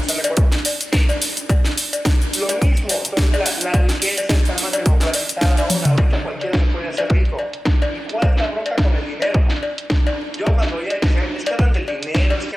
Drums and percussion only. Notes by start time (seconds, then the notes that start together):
0.09 open hi-hat, shaker
0.24 closed hi-hat, cowbell, shaker
0.37 kick, closed hi-hat, shaker
0.52 snare, closed hi-hat
0.65 open hi-hat, cowbell, shaker
0.81 closed hi-hat, shaker
0.93 kick, snare, closed hi-hat, shaker
1.09 cowbell, shaker
1.22 open hi-hat, shaker
1.37 closed hi-hat, shaker
1.49 kick, closed hi-hat, cowbell, shaker
1.64 snare, shaker
1.78 open hi-hat, shaker
1.93 closed hi-hat, cowbell, shaker
2.05 kick, snare, closed hi-hat, shaker
2.21 shaker
2.33 open hi-hat, shaker
2.49 closed hi-hat, cowbell, shaker
2.62 kick, closed hi-hat, shaker
2.77 closed hi-hat
2.89 open hi-hat, cowbell, shaker
3.05 closed hi-hat, shaker
3.17 kick, snare, closed hi-hat, shaker
3.34 cowbell, shaker
3.46 open hi-hat, shaker
3.61 closed hi-hat, shaker
3.74 kick, closed hi-hat, cowbell, shaker
3.89 snare, closed hi-hat, shaker
4.02 open hi-hat, shaker
4.17 closed hi-hat, cowbell, shaker
4.29 kick, snare, closed hi-hat, shaker
4.45 closed hi-hat, shaker
4.58 open hi-hat, shaker
4.73 closed hi-hat, cowbell, shaker
4.86 kick, closed hi-hat, shaker
5.00 snare, closed hi-hat, shaker
5.14 open hi-hat, cowbell, shaker
5.29 closed hi-hat, shaker
5.41 kick, snare, closed hi-hat, shaker
5.57 closed hi-hat, cowbell, shaker
5.70 open hi-hat, high tom, shaker
5.85 closed hi-hat, mid tom, shaker
5.98 kick, closed hi-hat, cowbell
6.13 snare
6.41 closed hi-hat, cowbell
6.53 kick, snare, closed hi-hat
6.97 closed hi-hat, cowbell
7.10 kick, closed hi-hat
7.25 closed hi-hat
7.39 cowbell
7.53 closed hi-hat
7.65 kick, snare, closed hi-hat
7.82 cowbell
8.09 closed hi-hat
8.22 kick, closed hi-hat, cowbell
8.37 snare
8.66 closed hi-hat, cowbell
8.78 kick, snare, closed hi-hat
9.22 closed hi-hat, cowbell
9.34 kick, closed hi-hat
9.49 snare, closed hi-hat
9.63 cowbell
9.78 closed hi-hat
9.90 kick, snare, closed hi-hat
10.07 cowbell
10.34 closed hi-hat
10.46 kick, closed hi-hat, cowbell
10.62 snare
10.90 closed hi-hat, cowbell
11.02 kick, snare, closed hi-hat
11.46 closed hi-hat, cowbell
11.59 kick, closed hi-hat
11.74 closed hi-hat
11.88 cowbell
12.03 closed hi-hat
12.15 kick, snare, closed hi-hat
12.30 cowbell